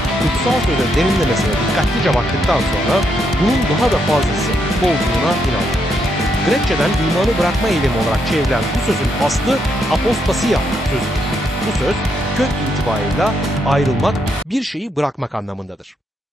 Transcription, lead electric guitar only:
X:1
M:4/4
L:1/16
Q:1/4=200
K:Gmix
V:1 name="Lead electric guitar"
[Ee]2 [Ee]3 [Ff]3 [Ff]4 [Ff]2 [Ff]2 | [Ee]2 [Dd]2 [Ee]2 [Ff]2 [Gg]6 z2 | [Ee]2 [Ee]3 [Ff]3 [Ff]4 [Ff]2 [Ee]2- | [Ee]2 [Dd]4 [Ff]2 [Gg]6 z2 |
[Ee]2 [Ee]3 [Ff]3 [Ff]2 [Gg]2 [Aa]2 [Ff]2 | [Gg]4 [Gg]4 [^F^f]6 z2 | z16 | z16 |
z16 | z16 | z16 | z16 |]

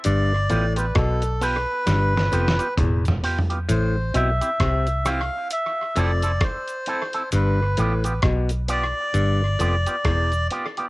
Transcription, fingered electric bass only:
X:1
M:4/4
L:1/16
Q:"Swing 16ths" 1/4=66
K:Gmix
V:1 name="Fingered electric bass" clef=bass
G,,,2 A,,,2 B,,,3 z G,,,2 F,,, z E,,,2 z2 | A,,,2 B,,, z C,,3 z3 F,,,2 z4 | G,,,2 A,,,2 B,,,3 z G,,,2 F,,, z E,,,2 z2 |]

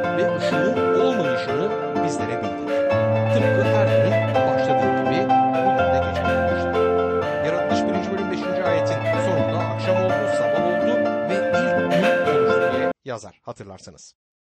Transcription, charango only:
X:1
M:6/8
L:1/16
Q:3/8=84
K:Dm
V:1 name="Charango"
[Acf]2 [Acf] [cf] [Acf]2 [Acf] [cf] [Acf]2 [Acf] [cf] | [Adf]2 [Adf] [df] [Adf]2 [Adf] [df] [Adf]2 [Adf] [df] | [EA^cea]2 [EAea] [EAa] [EAcea]2 [EAea] [EAa] [EAcea]2 [EAea] [EAa] | [EGceg]2 [Eceg] [Ecg] [EGceg]2 [Eceg] [Ecg] [EGceg]2 [Eceg] [Ecg] |
[Acf]2 [Acf] [cf] [Acf]2 [Acf] [cf] [Acf]2 [Acf] [cf] | [Adf]2 [Adf] [df] [Adf]2 [Adf] [df] [Adf]2 [Adf] [df] | [EA^cea]2 [EAea] [EAa] [EAcea]2 [EAea] [EAa] [EAcea]2 [EAea] [EAa] | [Adf]2 [Adf] [df] [Adf]2 [Adf] [df] [Adf]2 [Adf] [df] |
[Acf]2 [Acf] [cf] [Acf]2 [Acf] [cf] [Acf]2 [Acf] [cf] |]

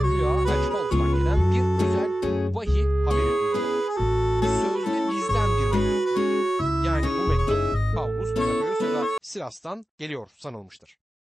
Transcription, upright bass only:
X:1
M:3/4
L:1/8
Q:"Swing" 1/4=137
K:F#m
V:1 name="Upright bass" clef=bass
C,,4 C,,2 | F,,4 F,,2 | [K:C#m] C,,4 z2 | A,,,4 z2 |
G,,,4 z2 | C,,3 E,,, F,,, G,,, | A,,,4 z2 |]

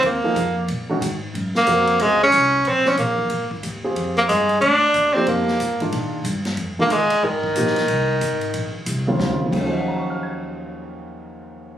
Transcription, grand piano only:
X:1
M:4/4
L:1/8
Q:"Swing" 1/4=183
K:Ebdor
V:1 name="Grand piano"
z [F,B,EA] z3 [E,A,DG] z2 | z2 [CFGB]3 z3 | z6 z [CF=GA]- | [CF=GA]2 z4 z [F,B,EG]- |
[F,B,E=G]2 z [E,A,=DF]3 z2 | z [E,A,=DF] z4 [F,B,E=G] z | z6 z [D,G,CF] | [E,,E,G,A,DF] z [E,,E,F,G,A,DAcegbd'f'a']6- |
[E,,E,F,G,A,DAcegbd'f'a']8 |]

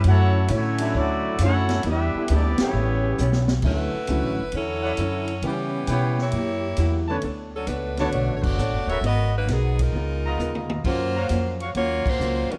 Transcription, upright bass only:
X:1
M:4/4
L:1/8
Q:"Swing" 1/4=133
K:D
V:1 name="Upright bass" clef=bass
F,,2 A,,2 D,,2 F,,2 | E,, z D,, z A,,,2 B,,,2 | D,, z (3C,, A,,, F,,, E,,2 F,,2 | C,2 B,,2 F,,2 E,,2 |
D,,2 C,,2 (3B,,, A,,, F,,, (3A,,, F,,, D,,, | ^G,,,2 B,,,2 C,,2 ^D,,2 | F,,2 ^E,,2 _E,, z C,, z |]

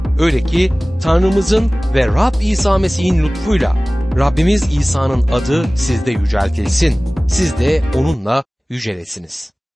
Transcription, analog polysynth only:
X:1
M:4/4
L:1/16
Q:"Swing 16ths" 1/4=118
K:Bbdor
V:1 name="Analog polysynth"
z8 z [B,CDG]2 z2 [B,CDG]2 z | z8 z [B,CDG]2 z2 [B,CDG]2 z | z8 z [B,CDG]2 z2 [B,CDG]2 z | z8 z [B,DEG]2 z2 [B,DEG]2 z |]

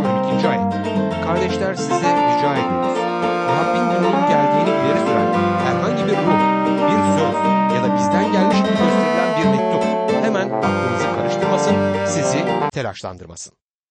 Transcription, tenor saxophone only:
X:1
M:4/4
L:1/8
Q:1/4=113
K:Gm
V:1 name="Tenor saxophone" clef=bass
z8 | F,8 | G,4 F,2 G,2 | G,6- G, z |
A,4 ^F,2 D, C, | F,2 G,6 |]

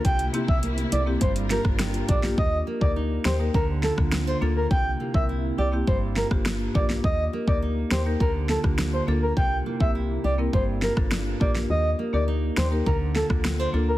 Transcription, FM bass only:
X:1
M:4/4
L:1/16
Q:1/4=103
K:Eblyd
V:1 name="FM bass" clef=bass
C,,2 z C,,3 C,,2 G,,,3 G,,,3 B,,,2 | E,,2 z D,,3 E,,2 D,,3 D,,3 D,,2 | C,,2 z C,,3 C,,2 G,,,3 G,,,3 B,,,2 | E,,2 z D,,3 E,,2 D,,3 D,,3 D,,2 |
C,,2 z C,,3 C,,2 G,,,3 G,,,3 B,,,2 | E,,2 z D,,3 E,,2 D,,3 D,,3 D,,2 |]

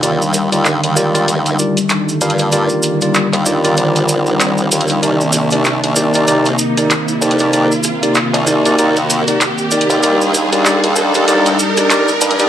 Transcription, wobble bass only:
X:1
M:4/4
L:1/16
Q:"Swing 16ths" 1/4=96
K:Eb
V:1 name="Wobble bass" clef=bass
E,,3 E,,2 E,,3 E,,2 z4 G,,2- | G,, z4 E,,3 B,,,6 E,,2 | C,,3 C,,2 C,,3 C,,2 z4 F,,2- | F,, z4 C,,3 E,,3 z4 E,, |
E,,3 E,,2 E,,3 E,,2 z4 G,,2 |]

